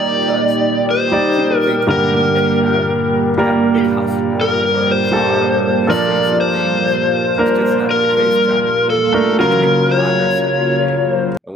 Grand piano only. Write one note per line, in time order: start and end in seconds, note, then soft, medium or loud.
0.00 1.04 G3 soft
0.00 1.04 D#4 soft
0.00 1.05 D5 soft
1.12 1.83 G3 soft
1.12 1.84 D#4 soft
1.12 1.84 D5 medium
1.87 3.34 G2 soft
1.87 3.34 D3 soft
1.87 3.30 G3 soft
1.87 3.30 A#3 soft
1.87 3.31 A#4 medium
3.38 5.04 G3 medium
3.38 5.04 A#3 medium
3.38 5.05 A#4 medium
5.12 5.83 G3 soft
5.12 5.84 A#3 soft
5.12 5.84 A4 medium
5.87 7.34 A#2 soft
5.87 7.34 F3 soft
5.87 7.30 D4 soft
5.87 7.30 A4 medium
5.87 7.31 A#4 medium
7.38 9.04 A#3 soft
7.38 9.05 D4 soft
7.38 9.05 A#4 medium
9.13 9.38 A3 soft
9.13 9.38 D4 soft
9.13 9.38 A#4 medium
9.38 10.84 C#3 medium
9.38 11.28 F#3 medium
9.38 11.29 F4 medium
9.38 11.29 A#4 medium